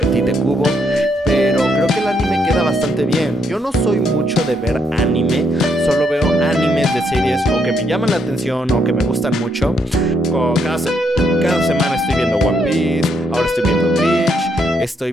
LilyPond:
<<
  \new Staff \with { instrumentName = "Electric slide guitar" } { \time 4/4 \key e \minor \tempo 4 = 97 b'8 r8 d''4 d''8 e''8 g''8 g''8 | dis''8 r2. r8 | r4 d''4 d''8 e''8 g''8 g''8 | dis''8 r2. r8 |
r4. b'8 b'8 e''8 g''8 e''8~ | e''8 r4 b'8 b'8 e''8 g''8 e''8 | }
  \new Staff \with { instrumentName = "Reed electric piano" } { \time 4/4 \key e \minor r1 | r2 r8 dis''8 fis''4 | r1 | r1 |
r1 | r1 | }
  \new Staff \with { instrumentName = "Reed electric piano" } { \time 4/4 \key e \minor <g b d' e'>4. r8 <g b d' e'>4. r8 | <a b dis' fis'>4. r8 <a b dis' fis'>4. r8 | <g b d' fis'>4. r8 <fis g b d'>4. r8 | <a b dis' fis'>4. r8 <a b dis' fis'>4. r8 |
<g b d' fis'>4. r8 <fis g b d'>4. r8 | <g b d' g'>4. r8 <fis g b d'>4. r8 | }
  \new Staff \with { instrumentName = "Tuba" } { \clef bass \time 4/4 \key e \minor c,2 c,4~ c,16 c,16 fis,8 | b,,8 b,,4. b,,4 r8 dis,8 | e,2 e,4~ e,16 e,16 fis,8 | b,,8 b,,4. b,,4 r8 b,,8 |
e,2 e,4~ e,16 e,16 e,8 | b,,8 e,4. e,4 r8 e,8 | }
  \new DrumStaff \with { instrumentName = "Drums" } \drummode { \time 4/4 <hh bd>8 hh8 <hh sn tamb>8 hh8 <hh bd>8 hh8 <hh sn tamb>8 <hh bd>8 | <hh bd>8 <hh sn>8 <hh sn tamb>8 hh8 <hh bd>8 hh8 <hh sn tamb>8 <hh bd>8 | <hh bd>8 <hh sn>8 <hh sn tamb>8 hh8 <hh bd>8 hh8 <hh sn tamb>8 <hh bd>8 | <hh bd>8 hh8 <hh sn tamb>8 hh8 <hh bd>8 <hh bd>8 sn8 bd16 bd16 |
<hh bd>8 hh8 <hh sn tamb>8 hh8 <hh bd>8 hh8 <hh sn tamb>8 <hh bd>8 | <hh bd>8 hh8 <hh sn tamb>8 hh8 <hh bd>8 hh8 <hh sn tamb>8 <hh bd>8 | }
>>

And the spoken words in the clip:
de Tite Kubo. Pero creo que el anime queda bastante bien. Yo no soy mucho de ver anime, solo veo animes de series o que me llaman la atención o que me gustan mucho. Cada, cada semana estoy viendo One Piece, ahora estoy viendo Bleach, estoy